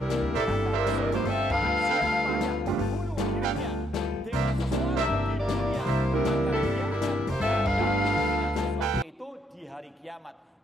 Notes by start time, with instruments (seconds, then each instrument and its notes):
Already playing: upright bass C2
0.00 saxophone section G3 D4 E4 A#4
0.10 hollow-body jazz guitar C3 E3 A#3 D4, snare, closed hi-hat
0.22 upright bass D2
0.34 upright bass A#1, saxophone section G3 D4 E4 A4, trumpet section A#4 C5 D5 E5, open hi-hat
0.48 upright bass G1, hollow-body jazz guitar C3 E3 A#3 D4, kick, open hi-hat
0.72 saxophone section G3 D4 E4 A#4, trumpet section A#4 C5 D5 E5
0.86 hollow-body jazz guitar C3 E3 A#3 D4, snare, closed hi-hat
1.12 grand piano G3 A3 B3 D4 F4, saxophone section A#3 E4 G4 C5, open hi-hat
1.24 upright bass G1, hollow-body jazz guitar G3 B3 F4 A4, saxophone section C4 F4 A4 E5, kick, open hi-hat
1.50 saxophone section D4 A4 B4 F5, kick, crash
1.62 upright bass D2, hollow-body jazz guitar G3 B3 F4 A4
1.89 trumpet section A4 B4 F5 G5, open hi-hat
2.01 upright bass D2, hollow-body jazz guitar G3 B3 F4 A4, kick, open hi-hat
2.28 grand piano G3 A3 B3 D4 F4
2.41 hollow-body jazz guitar G3 B3 F4 A4, snare, closed hi-hat
2.65 upright bass F#1, grand piano G3 A3 B3 D4 F4, open hi-hat
2.78 upright bass G1, hollow-body jazz guitar G3 B3 F4 A4, kick, open hi-hat
3.17 hollow-body jazz guitar G3 B3 F4 A4, grand piano G3 A3 B3 D4 F4, snare, closed hi-hat
3.42 trumpet section A4 B4 F5 G5, open hi-hat
3.55 upright bass D2, hollow-body jazz guitar G3 B3 F4 A4, kick, open hi-hat
3.93 hollow-body jazz guitar G3 B3 F4 A4, snare, closed hi-hat
4.19 muted upright bass stroke
4.32 upright bass C2, hollow-body jazz guitar C3 E3 A#3 D4, trumpet section A#4 C5 D5 E5, kick, open hi-hat
4.46 snare
4.59 snare
4.71 hollow-body jazz guitar C3 E3 A#3 D4, grand piano G3 A#3 C4 D4 E4, snare, closed hi-hat
4.96 saxophone section G4 A#4, trumpet section A#4 C5 D5 E5, snare, ride
5.00 saxophone section D4 E5
5.09 upright bass G1, hollow-body jazz guitar C3 E3 A#3 D4
5.39 saxophone section A#3 E4 G4 D5
5.48 hollow-body jazz guitar C3 E3 A#3 D4, snare, closed hi-hat
5.73 upright bass B1, saxophone section A#3 C5, open hi-hat
5.77 saxophone section E4 G4
5.86 upright bass C2, hollow-body jazz guitar C3 E3 A#3, trumpet section A#4 C5 D5 E5, kick, open hi-hat
5.90 hollow-body jazz guitar D4
6.13 grand piano G3 A#3 C4 D4 E4, saxophone section G3 D4 E4 A#4
6.25 upright bass C#2, hollow-body jazz guitar C3 E3 A#3 D4, snare, closed hi-hat
6.52 saxophone section G3 D4 E4 A4
6.63 upright bass G1, hollow-body jazz guitar C3 E3 A#3 D4, kick, open hi-hat
6.92 saxophone section G3 D4 E4 A#4
7.01 hollow-body jazz guitar C3 E3 A#3 D4, snare, closed hi-hat
7.27 upright bass F1, saxophone section A#3 E4 G4 C5, open hi-hat
7.40 upright bass G1, hollow-body jazz guitar G3 B3 F4 A4, saxophone section C4 F4 A4 E5, kick, open hi-hat
7.66 saxophone section D4 A4 B4 F5, kick, crash
7.78 hollow-body jazz guitar G3 B3 F4 A4, grand piano G3 A3 B3 D4 F4
8.04 snare, open hi-hat
8.17 upright bass D2, hollow-body jazz guitar G3 B3 F4 A4, kick, open hi-hat
8.55 hollow-body jazz guitar G3 B3 F4 A4, snare, closed hi-hat
8.80 trumpet section A4 B4 F5 G5, open hi-hat
8.94 upright bass B1, hollow-body jazz guitar G3 B3 F4 A4, kick, open hi-hat